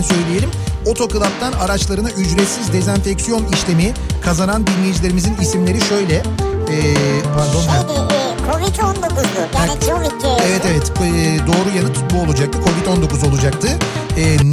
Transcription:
Already playing: D3 A#3 G4 A#4
0.10 snare, closed hi-hat
0.39 G2, kick, closed hi-hat
0.53 G2, closed hi-hat
0.67 D#3 C4, kick, closed hi-hat
0.81 C2
0.96 closed hi-hat
1.10 C2, closed hi-hat
1.24 snare, closed hi-hat
1.53 C2, kick, closed hi-hat
1.67 C2, closed hi-hat
1.81 kick, closed hi-hat
1.96 C2
2.10 closed hi-hat
2.24 C2, closed hi-hat
2.38 snare, closed hi-hat
2.67 A2, closed hi-hat
2.81 A2, closed hi-hat
2.96 kick, closed hi-hat
3.10 C2
3.24 closed hi-hat
3.38 C2, closed hi-hat
3.53 snare, closed hi-hat
3.81 G1, kick, closed hi-hat
3.96 C2, closed hi-hat
4.10 kick, closed hi-hat
4.24 C2, snare
4.38 closed hi-hat
4.53 C2, closed hi-hat
4.67 snare, closed hi-hat
4.96 G1, kick, closed hi-hat
5.10 G1, closed hi-hat
5.24 C3 F3 A3 F4 A4, kick, closed hi-hat
5.39 F2 A3
5.53 C4, closed hi-hat
5.67 F2 F4, closed hi-hat
5.81 C4, snare, closed hi-hat
5.96 A3
6.10 F2 F3, kick, closed hi-hat
6.24 F2 A3, closed hi-hat
6.38 C4 G4, kick, closed hi-hat
6.53 F2 F4
6.57 A4
6.67 C4, closed hi-hat
6.77 A#4
6.81 F2 A3, closed hi-hat
6.96 F3 C5, snare, closed hi-hat
7.10 A3
7.24 D3 C4 D5, closed hi-hat
7.38 D3 F4, closed hi-hat
7.53 C4, kick, closed hi-hat
7.67 F2 A3
7.81 F3, closed hi-hat
7.96 F2 A3, closed hi-hat
8.10 C4, snare, closed hi-hat
8.24 F4
8.38 C2 C4, closed hi-hat
8.53 F2 A3, closed hi-hat
8.67 F3, kick, closed hi-hat
8.81 F2 A3, snare
8.96 C4, closed hi-hat
9.10 F2 F4, closed hi-hat
9.24 C4, snare, closed hi-hat
9.38 A3
9.53 F1 F3, kick, closed hi-hat
9.67 F1 A3, closed hi-hat
9.81 D#3 A#3 D#4 G4 A#4, kick, closed hi-hat
9.95 D#2 G4
10.10 D#4, closed hi-hat
10.24 D#2 A#3, closed hi-hat
10.38 G3, snare, closed hi-hat
10.53 A#3
10.67 D#2 D#4, kick, closed hi-hat
10.81 D#2 G4, closed hi-hat
10.96 D#4 G4, kick, closed hi-hat
11.10 D#2 A#3
11.24 G3, closed hi-hat
11.38 D#2 A#3, closed hi-hat
11.53 D#4, snare, closed hi-hat
11.67 G4
11.81 C3 D#4, closed hi-hat
11.96 C3 A#3, closed hi-hat
12.10 G3 G4, kick, closed hi-hat
12.24 D#2 A#3
12.38 D#4, closed hi-hat
12.53 D#2 G4, closed hi-hat
12.67 D#4, snare, closed hi-hat
12.81 A#3
12.96 A#1 G3, kick, closed hi-hat
13.10 D#2 A#3, closed hi-hat
13.24 D#4, kick, closed hi-hat
13.38 D#2 G4, snare
13.53 G4, closed hi-hat, high tom
13.67 D#2 G5, closed hi-hat, high tom
13.81 G3, snare, closed hi-hat, mid tom
13.95 D#4, mid tom
14.10 D#1 G4, kick, closed hi-hat
14.24 D#1 D#4, closed hi-hat, mid tom
14.38 D3 G3 A#3 G4 A#4, kick, closed hi-hat, crash

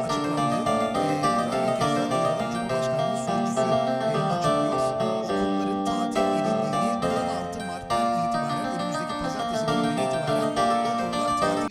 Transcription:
0.09 D3 D4 A#4
0.24 C5
0.37 A#2 D5
0.52 D#5
0.66 A2 D5 F5
0.81 F5
0.95 G2 C4 D#5
1.09 C5
1.23 A#2 G4 D5
1.39 D#5
1.52 C3 A4 F5
1.68 D#5
1.81 D3 A#3 A#4 D5
1.96 C5
2.11 C3 D5
2.25 D#5
2.40 A#2 F5
2.55 G5
2.69 C3 C4 C5
2.99 A#3
3.28 A#2 G3
3.57 C3 A3
3.72 A#3
3.87 C4
4.01 A3
4.14 D#3 G3
4.30 F3
4.44 D3 A3 D5
4.72 C3
5.00 A2 F#3
5.29 G2 G3
5.87 A#3
6.16 G2 G3 C5 E5
6.45 A2
6.73 A#2 D5
7.02 F2 C4 C5 D#5
7.10 F5
7.16 D#5
7.60 G5
7.90 A#2 F4 D5 A#5
8.34 D#4
8.50 D4
8.64 C4
8.79 D4
8.94 D#4
9.10 D4
9.24 C4
9.39 A#3
9.54 A3
9.68 D3 A#3 A#4 F5
9.84 G5
9.97 C3 A5
10.13 G5
10.28 D3 A3 F5
10.42 D#5
10.57 A#2 A#3 G4 D5
10.70 A4
10.85 A#4
10.99 C5
11.13 D4 D5
11.28 D5
11.42 G2 D#4 C5 D#5
11.57 A4

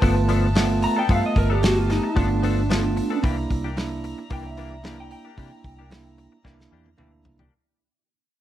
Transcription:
Already playing: B3 B4 A5
0.02 G1 F3 A3 B3 D4 F4 A4 E5, kick, open hi-hat
0.16 muted clean electric guitar stroke
0.29 F3 B3 D4 A4, open hi-hat
0.55 F3 A3 B3 D4 F4 A4, snare, open hi-hat
0.70 muted clean electric guitar stroke
0.82 A#5, muted clean electric guitar stroke, open hi-hat
0.96 B3 D4 A4 G5
1.09 G2 F3 A3 B3 D4 F4 A4 F5, kick, open hi-hat
1.23 D#5, muted clean electric guitar stroke
1.36 G1 A#4, muted clean electric guitar stroke, kick, open hi-hat
1.50 B3 D4 G4 A4
1.63 A3 B3 F#4 G4, muted clean electric guitar stroke, snare, open hi-hat
1.78 F4
1.90 D#4, muted clean electric guitar stroke, snare, open hi-hat
2.03 muted clean electric guitar stroke
2.16 G1 F3 A3 B3 D4 F4 A4, kick, open hi-hat
2.30 muted clean electric guitar stroke
2.43 F3 B3 D4 A4, open hi-hat
2.69 F3 A3 B3 D4 F4 A4, snare, open hi-hat
2.84 muted clean electric guitar stroke
2.96 muted clean electric guitar stroke, open hi-hat
3.10 B3 D4 A4
3.23 C2 E3 A#3 D4 E4 G4 D5 E5 A#5, kick, open hi-hat
3.38 muted clean electric guitar stroke
3.50 C2, muted clean electric guitar stroke, kick, open hi-hat
3.64 A#3 D4 G4
3.77 A#3 D4 E4, muted clean electric guitar stroke, snare, open hi-hat
4.04 muted clean electric guitar stroke, open hi-hat
4.18 muted clean electric guitar stroke
4.30 C2 E3 A#3 D4 E4 G4 G5, kick, open hi-hat
4.45 E5, muted clean electric guitar stroke
4.57 E3 A#3 D4 G4, open hi-hat
4.84 E3 A#3 D4 E4 G4, snare, open hi-hat
4.99 G5, muted clean electric guitar stroke
5.11 G5, muted clean electric guitar stroke, open hi-hat
5.25 A#3 D4 G4
5.38 C3 E3 A#3 D4 E4 G4, kick, open hi-hat
5.52 muted clean electric guitar stroke
5.64 C2, muted clean electric guitar stroke, kick, open hi-hat
5.79 A#3 D4 G4
5.90 A#3 D4 E4, muted clean electric guitar stroke, snare, open hi-hat
6.18 muted clean electric guitar stroke, open hi-hat
6.32 muted clean electric guitar stroke
6.45 C2 E3 A#3 D4 E4 G4, kick, snare
6.59 muted clean electric guitar stroke, snare
6.72 E2 E3 A#3 D4 G4
6.86 high tom
6.97 D2 E3 A#3 D4 E4 G4, mid tom
7.13 muted clean electric guitar stroke
7.25 C2, muted clean electric guitar stroke, floor tom
7.39 A#3 D4 G4, floor tom

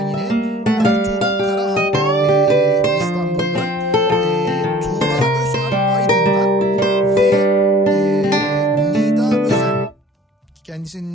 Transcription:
Already playing: G3 C4 G4 A#4 E5
0.14 E5
0.30 A#3
0.66 A3 F#5
0.80 E5
0.85 G3 F5
1.21 F5
1.39 G4
1.76 D#5
1.93 D3 C#5
2.14 D5
2.28 G4
2.47 G4 B4
2.84 C5
3.00 F3
3.39 C5
3.55 C4 C5
3.94 A4
4.10 F3 A4
4.47 C4
4.64 D#3
5.01 D3 C5
5.18 C3 A#4
5.54 C5
5.71 G3 G4
6.09 A#4
6.26 G3
6.61 E4
6.78 G3 C5
7.17 B4
7.32 G3 D4
7.86 D4
8.24 C4
8.32 D4
8.40 D3
8.77 D4
8.95 A3
9.31 B3
9.49 C3 G3 E4 A4 E5

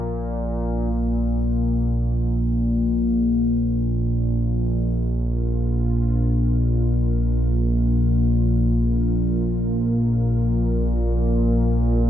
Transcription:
Already playing: A#1 A#2
0.90 A#1 A#2
1.33 F3
3.22 F4
4.56 A#4

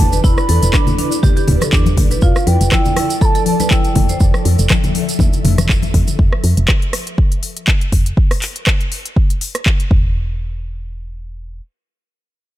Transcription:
Already playing: E4 B4 D5 A5
0.00 E1
0.12 B4, closed hi-hat, muted conga, shaker
0.24 E1 E4 B5, kick, shaker
0.37 cross-stick, shaker
0.49 E2 A4, open hi-hat, muted conga
0.63 E1, closed hi-hat, shaker
0.73 D4, kick, cross-stick, clap, muted conga, high conga, shaker
0.87 closed hi-hat, low conga, shaker
0.98 D4, open hi-hat, muted conga
1.12 closed hi-hat, shaker
1.23 G4, kick, muted conga, low conga, shaker
1.37 G4, closed hi-hat, shaker
1.48 D1, open hi-hat, low conga
1.61 A4, cross-stick, closed hi-hat, muted conga, high conga, shaker
1.72 E2 D4, kick, clap, shaker
1.86 closed hi-hat, muted conga, high conga, shaker
1.97 A1, kick, open hi-hat, high conga, low conga
2.11 B4, closed hi-hat, muted conga, shaker
2.21 F1 F3 F4 A4 D5 F5, kick, shaker
2.36 cross-stick, shaker
2.47 F2 B4 G5, open hi-hat, muted conga
2.61 F1, closed hi-hat, shaker
2.71 E4 G5, kick, cross-stick, clap, muted conga, high conga, shaker
2.85 closed hi-hat, low conga, shaker
2.96 E4, cross-stick, open hi-hat, muted conga
3.10 closed hi-hat, shaker
3.21 A4 A5 B5, kick, muted conga, shaker
3.35 A4, closed hi-hat, shaker
3.46 A5, open hi-hat, high conga
3.60 B4, closed hi-hat, muted conga, high conga, shaker
3.71 E4 G5, kick, clap, shaker
3.84 closed hi-hat, muted conga, shaker
3.96 F1, kick, open hi-hat, high conga, low conga
4.09 C5, closed hi-hat, muted conga, shaker
4.20 F1 E5, kick, shaker
4.34 cross-stick, shaker
4.45 F2, open hi-hat, muted conga
4.59 F1, closed hi-hat, shaker
4.69 kick, cross-stick, clap, muted conga, high conga, shaker
4.84 closed hi-hat, low conga, shaker
4.95 open hi-hat, muted conga
5.09 closed hi-hat, shaker
5.19 kick, muted conga, low conga, shaker
5.33 closed hi-hat, shaker
5.44 F1, open hi-hat, low conga
5.58 F1, cross-stick, closed hi-hat, muted conga, high conga, shaker
5.69 kick, clap, shaker
5.82 closed hi-hat, muted conga, high conga, shaker
5.94 F2, kick, open hi-hat, high conga, low conga
6.08 closed hi-hat, muted conga, shaker
6.19 F1, kick
6.33 cross-stick
6.44 F2, open hi-hat
6.57 F1, closed hi-hat
6.68 kick, cross-stick, clap
6.82 closed hi-hat
6.93 cross-stick, open hi-hat
7.07 closed hi-hat
7.18 kick
7.32 closed hi-hat
7.43 open hi-hat
7.57 closed hi-hat
7.68 kick, clap
7.81 closed hi-hat
7.92 F1, kick, open hi-hat
8.06 closed hi-hat
8.17 kick
8.31 cross-stick, open hi-hat
8.42 clap, open hi-hat
8.56 closed hi-hat
8.67 kick, cross-stick, clap
8.81 closed hi-hat
8.92 open hi-hat
9.05 closed hi-hat
9.16 kick
9.30 closed hi-hat
9.41 open hi-hat
9.55 cross-stick, closed hi-hat
9.66 kick, clap
9.80 closed hi-hat
9.91 E1, kick

